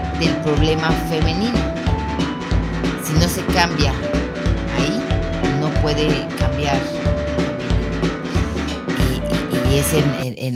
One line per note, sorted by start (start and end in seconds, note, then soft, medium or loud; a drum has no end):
0.00 0.29 D2 medium
0.00 0.11 G2 medium
0.00 0.11 D3 medium
0.00 0.12 E3 medium
0.00 0.12 G3 medium
0.00 0.11 B3 medium
0.00 0.10 E4 medium
0.00 0.23 F#5 medium
0.00 snare soft
0.11 0.23 G2 medium
0.11 0.24 D3 medium
0.11 0.23 E3 soft
0.11 0.24 G3 medium
0.11 0.24 B3 medium
0.11 0.24 E4 medium
0.11 snare soft
0.24 0.45 G2 medium
0.24 0.45 D3 medium
0.24 0.45 E3 medium
0.24 0.45 G3 medium
0.24 0.44 B3 medium
0.24 0.43 E4 medium
0.24 0.56 E5 medium
0.24 snare loud
0.24 hi-hat pedal medium
0.44 0.56 G2 medium
0.44 0.56 E3 soft
0.44 0.56 G3 soft
0.44 0.56 B3 medium
0.44 0.57 E4 medium
0.44 muted upright bass stroke medium
0.44 snare soft
0.51 snare soft
0.56 0.71 G1 medium
0.56 0.77 G2 medium
0.56 0.77 D3 medium
0.56 0.78 E3 medium
0.56 0.77 G3 medium
0.56 0.76 B3 medium
0.56 0.75 E4 medium
0.56 0.88 G5 loud
0.56 kick loud
0.56 snare soft
0.67 snare soft
0.77 0.88 G2 medium
0.77 0.88 D3 medium
0.77 0.89 E3 soft
0.77 0.89 G3 soft
0.77 0.89 B3 medium
0.77 0.89 E4 medium
0.77 muted upright bass stroke medium
0.77 snare soft
0.88 1.07 A1 medium
0.88 1.10 G2 medium
0.88 1.10 D3 medium
0.88 1.10 E3 medium
0.88 1.10 G3 medium
0.88 1.09 B3 medium
0.88 1.08 E4 medium
0.88 1.21 F#5 medium
0.88 snare loud
0.88 hi-hat pedal medium
1.09 1.21 G2 medium
1.09 1.20 E3 soft
1.09 1.21 G3 medium
1.09 1.22 B3 soft
1.09 1.22 E4 medium
1.09 muted upright bass stroke medium
1.09 snare soft
1.16 snare soft
1.21 1.39 B1 medium
1.21 1.40 G2 medium
1.21 1.41 D3 medium
1.21 1.42 E3 medium
1.21 1.42 G3 medium
1.21 1.42 B3 medium
1.21 1.41 E4 medium
1.21 1.53 G5 loud
1.21 kick loud
1.21 snare soft
1.32 snare soft
1.42 1.53 G2 medium
1.42 1.54 D3 medium
1.42 1.54 E3 soft
1.42 1.55 G3 medium
1.42 1.55 B3 medium
1.42 1.54 E4 medium
1.42 snare soft
1.53 1.72 C2 medium
1.53 1.75 G2 medium
1.53 1.75 D3 medium
1.53 1.75 E3 medium
1.53 1.75 G3 medium
1.53 1.74 B3 medium
1.53 1.73 E4 medium
1.53 1.86 E5 medium
1.53 snare loud
1.53 hi-hat pedal medium
1.74 1.86 G2 medium
1.74 1.86 E3 soft
1.74 1.87 G3 soft
1.74 1.87 B3 medium
1.74 1.87 E4 medium
1.74 muted upright bass stroke medium
1.74 snare soft
1.81 snare soft
1.86 2.24 D2 loud
1.86 2.07 D3 medium
1.86 2.07 F#3 medium
1.86 2.08 A3 medium
1.86 2.07 B3 medium
1.86 2.06 F#4 medium
1.86 2.17 A5 loud
1.86 kick loud
1.86 snare soft
1.97 snare soft
2.07 2.18 D3 medium
2.07 2.19 A3 soft
2.07 2.19 B3 medium
2.07 2.19 F#4 medium
2.07 snare soft
2.19 2.40 D3 medium
2.19 2.40 F#3 medium
2.19 2.40 A3 medium
2.19 2.39 B3 medium
2.19 2.38 F#4 medium
2.19 2.80 B5 medium
2.19 snare loud
2.19 hi-hat pedal medium
2.39 2.50 D3 medium
2.39 2.51 A3 soft
2.39 2.52 B3 medium
2.39 2.51 F#4 medium
2.39 muted upright bass stroke medium
2.39 snare soft
2.45 snare soft
2.51 2.88 A1 medium
2.51 2.70 D3 medium
2.51 2.72 F#3 medium
2.51 2.72 A3 medium
2.51 2.72 B3 medium
2.51 2.70 F#4 medium
2.51 kick loud
2.51 snare soft
2.62 snare soft
2.72 2.83 D3 medium
2.72 2.84 A3 medium
2.72 2.84 B3 medium
2.72 2.84 F#4 medium
2.72 snare soft
2.84 3.04 D3 medium
2.84 3.05 F#3 medium
2.84 3.05 A3 medium
2.84 3.05 B3 loud
2.84 3.03 F#4 loud
2.84 snare loud
2.84 hi-hat pedal medium
3.04 3.15 D3 medium
3.04 3.16 A3 medium
3.04 3.16 B3 medium
3.04 3.16 F#4 medium
3.04 muted upright bass stroke medium
3.04 snare soft
3.10 snare soft
3.16 3.31 D2 medium
3.16 3.37 D3 medium
3.16 3.37 F#3 medium
3.16 3.37 A3 medium
3.16 3.37 B3 loud
3.16 3.35 F#4 loud
3.16 kick loud
3.16 snare soft
3.26 snare soft
3.36 3.48 D3 medium
3.36 3.48 A3 medium
3.36 3.48 B3 medium
3.36 3.49 F#4 medium
3.36 muted upright bass stroke medium
3.36 snare soft
3.48 3.66 D2 medium
3.48 3.69 D3 medium
3.48 3.69 F#3 medium
3.48 3.70 A3 medium
3.48 3.69 B3 medium
3.48 3.68 F#4 medium
3.48 snare loud
3.48 hi-hat pedal medium
3.69 3.80 D3 medium
3.69 3.81 A3 soft
3.69 3.82 B3 medium
3.69 3.81 F#4 medium
3.69 snare soft
3.75 snare soft
3.81 3.98 C2 medium
3.81 4.00 D3 medium
3.81 4.02 F#3 medium
3.81 4.02 A3 medium
3.81 4.02 B3 medium
3.81 4.00 F#4 medium
3.81 kick loud
3.81 snare soft
3.91 snare soft
4.01 4.12 D3 medium
4.01 4.13 A3 soft
4.01 4.13 B3 medium
4.01 4.14 F#4 medium
4.01 4.14 D5 loud
4.01 snare soft
4.13 4.31 B1 medium
4.13 4.34 D3 medium
4.13 4.34 F#3 medium
4.13 4.34 A3 medium
4.13 4.33 B3 medium
4.13 4.32 F#4 medium
4.13 4.33 B4 medium
4.13 snare loud
4.13 hi-hat pedal medium
4.33 4.45 D3 medium
4.33 4.45 A3 soft
4.33 4.46 B3 soft
4.33 4.46 F#4 medium
4.33 4.45 D5 medium
4.33 muted upright bass stroke medium
4.33 snare soft
4.40 snare soft
4.46 4.83 A1 medium
4.46 4.66 A2 medium
4.46 4.65 E3 medium
4.46 4.67 F#3 medium
4.46 4.67 A3 medium
4.46 4.66 C#4 medium
4.46 4.64 E4 medium
4.46 4.76 C#5 loud
4.46 kick loud
4.46 snare soft
4.56 snare soft
4.66 4.77 A2 medium
4.66 4.78 E3 medium
4.66 4.78 A3 soft
4.66 4.78 C#4 soft
4.66 4.78 E4 medium
4.66 snare soft
4.78 4.99 A2 medium
4.78 4.99 F#3 medium
4.78 4.99 A3 medium
4.78 4.98 C#4 medium
4.78 4.97 E4 medium
4.78 5.08 E5 medium
4.78 snare loud
4.78 hi-hat pedal medium
4.98 5.09 A2 medium
4.98 5.10 F#3 medium
4.98 5.10 A3 soft
4.98 5.11 C#4 medium
4.98 5.11 E4 soft
4.98 muted upright bass stroke medium
4.98 snare soft
5.05 snare soft
5.09 5.48 E1 medium
5.09 5.29 A2 medium
5.09 5.29 E3 medium
5.09 5.31 F#3 medium
5.09 5.32 A3 medium
5.09 5.31 C#4 medium
5.09 5.30 E4 medium
5.09 5.40 E5 loud
5.09 kick loud
5.09 snare soft
5.21 snare soft
5.31 5.41 A2 medium
5.31 5.42 E3 medium
5.31 5.43 A3 soft
5.31 5.43 C#4 medium
5.31 5.43 E4 medium
5.31 snare soft
5.41 5.64 A2 medium
5.41 5.64 F#3 medium
5.41 5.64 A3 medium
5.41 5.64 C#4 medium
5.41 5.63 E4 medium
5.41 5.73 F#5 loud
5.41 snare loud
5.41 hi-hat pedal medium
5.63 5.74 A2 medium
5.63 5.75 F#3 medium
5.63 5.76 A3 soft
5.63 5.77 C#4 soft
5.63 5.76 E4 medium
5.63 muted upright bass stroke medium
5.63 snare soft
5.70 6.24 E5 loud
5.70 snare soft
5.76 6.13 G1 loud
5.76 5.96 G2 medium
5.76 5.97 D3 medium
5.76 5.97 E3 medium
5.76 5.97 G3 medium
5.76 5.96 B3 medium
5.76 5.95 E4 medium
5.76 kick loud
5.76 snare soft
5.86 snare soft
5.96 6.07 G2 medium
5.96 6.07 D3 medium
5.96 6.07 E3 soft
5.96 6.08 G3 soft
5.96 6.08 B3 medium
5.96 6.08 E4 medium
5.96 snare soft
6.08 6.29 G2 medium
6.08 6.29 D3 medium
6.08 6.29 E3 medium
6.08 6.29 G3 medium
6.08 6.28 B3 medium
6.08 6.27 E4 medium
6.08 snare loud
6.08 hi-hat pedal medium
6.28 6.39 G2 medium
6.28 6.39 E3 soft
6.28 6.40 G3 medium
6.28 6.41 B3 medium
6.28 6.41 E4 medium
6.28 muted upright bass stroke medium
6.28 snare soft
6.35 snare soft
6.39 6.78 D2 medium
6.39 6.59 G2 medium
6.39 6.59 D3 medium
6.39 6.61 E3 medium
6.39 6.61 G3 medium
6.39 6.60 B3 medium
6.39 6.59 E4 medium
6.39 7.03 D5 loud
6.39 kick loud
6.39 snare soft
6.51 snare soft
6.60 6.72 G2 medium
6.60 6.72 D3 medium
6.60 6.72 E3 soft
6.60 6.73 G3 medium
6.60 6.73 B3 medium
6.60 6.73 E4 medium
6.60 snare soft
6.72 6.93 G2 medium
6.72 6.94 D3 medium
6.72 6.94 E3 medium
6.72 6.94 G3 medium
6.72 6.93 B3 medium
6.72 6.92 E4 medium
6.72 snare loud
6.72 hi-hat pedal medium
6.93 7.05 G2 medium
6.93 7.06 E3 medium
6.93 7.06 G3 medium
6.93 7.06 B3 medium
6.93 7.05 E4 medium
6.93 muted upright bass stroke medium
6.93 snare soft
6.99 snare soft
7.04 7.42 D2 medium
7.04 7.26 D3 medium
7.04 7.26 F#3 medium
7.04 7.26 A3 medium
7.04 7.26 B3 medium
7.04 7.25 F#4 medium
7.04 9.20 D5 medium
7.04 kick loud
7.04 snare soft
7.16 snare soft
7.26 7.37 D3 medium
7.26 7.37 A3 soft
7.26 7.38 B3 soft
7.26 7.38 F#4 medium
7.26 snare soft
7.37 7.58 D3 medium
7.37 7.58 F#3 medium
7.37 7.59 A3 medium
7.37 7.58 B3 medium
7.37 7.57 F#4 medium
7.37 snare loud
7.37 hi-hat pedal medium
7.58 7.69 D3 medium
7.58 7.70 A3 medium
7.58 7.70 B3 medium
7.58 7.70 F#4 medium
7.58 muted upright bass stroke medium
7.58 snare soft
7.64 snare soft
7.70 8.07 A1 medium
7.70 7.89 D3 medium
7.70 7.91 F#3 medium
7.70 7.91 A3 medium
7.70 7.90 B3 medium
7.70 7.89 F#4 medium
7.70 kick loud
7.70 snare soft
7.80 snare soft
7.90 8.02 D3 medium
7.90 8.02 A3 medium
7.90 8.02 B3 medium
7.90 8.03 F#4 medium
7.90 snare soft
8.02 8.23 D3 medium
8.02 8.23 F#3 medium
8.02 8.23 A3 medium
8.02 8.23 B3 loud
8.02 8.21 F#4 loud
8.02 snare loud
8.02 hi-hat pedal medium
8.22 8.34 D3 medium
8.22 8.34 A3 medium
8.22 8.35 B3 medium
8.22 8.35 F#4 medium
8.22 muted upright bass stroke medium
8.22 snare soft
8.29 snare soft
8.34 8.72 D2 medium
8.34 8.55 D3 medium
8.34 8.56 F#3 medium
8.34 8.56 A3 loud
8.34 8.55 B3 loud
8.34 8.54 F#4 medium
8.34 kick loud
8.34 snare medium
8.55 8.66 D3 medium
8.55 8.67 A3 medium
8.55 8.67 B3 medium
8.55 8.67 F#4 medium
8.55 snare medium
8.67 8.88 D3 medium
8.67 8.88 F#3 loud
8.67 8.88 A3 medium
8.67 8.88 B3 medium
8.67 8.86 F#4 medium
8.67 hi-hat pedal medium
8.88 8.99 D3 medium
8.88 8.99 A3 soft
8.88 9.00 B3 soft
8.88 9.00 F#4 medium
8.88 muted upright bass stroke medium
8.88 snare medium
9.00 9.37 A1 medium
9.00 9.18 D3 medium
9.00 9.20 F#3 medium
9.00 9.21 A3 medium
9.00 9.20 B3 medium
9.00 9.19 F#4 medium
9.00 kick loud
9.00 snare medium
9.20 9.31 D3 medium
9.20 9.32 A3 soft
9.20 9.33 B3 medium
9.20 9.32 F#4 medium
9.20 9.33 D5 medium
9.32 9.53 D3 loud
9.32 9.53 F#3 loud
9.32 9.53 A3 loud
9.32 9.53 B3 loud
9.32 9.51 F#4 loud
9.32 9.54 B4 medium
9.32 snare medium
9.32 hi-hat pedal medium
9.52 9.63 D3 medium
9.52 9.65 A3 soft
9.52 9.65 B3 medium
9.52 9.65 F#4 medium
9.52 9.64 D5 medium
9.52 muted upright bass stroke medium
9.52 snare medium
9.65 10.02 D2 medium
9.65 9.85 D3 medium
9.65 9.85 F#3 medium
9.65 9.86 A3 medium
9.65 9.85 B3 medium
9.65 9.83 F#4 medium
9.65 9.97 D5 medium
9.65 kick loud
9.65 snare soft
9.65 crash loud
9.75 snare soft
9.85 9.96 D3 medium
9.85 9.97 A3 soft
9.85 9.97 B3 medium
9.85 9.97 F#4 medium
9.85 snare soft
9.97 10.17 D3 medium
9.97 10.18 F#3 medium
9.97 10.18 A3 medium
9.97 10.18 B3 medium
9.97 10.16 F#4 medium
9.97 10.23 E5 medium
9.97 snare loud
9.97 hi-hat pedal medium
10.17 10.23 D3 medium
10.17 10.23 A3 soft
10.17 10.23 B3 medium
10.17 10.23 F#4 medium
10.17 muted upright bass stroke medium
10.17 snare soft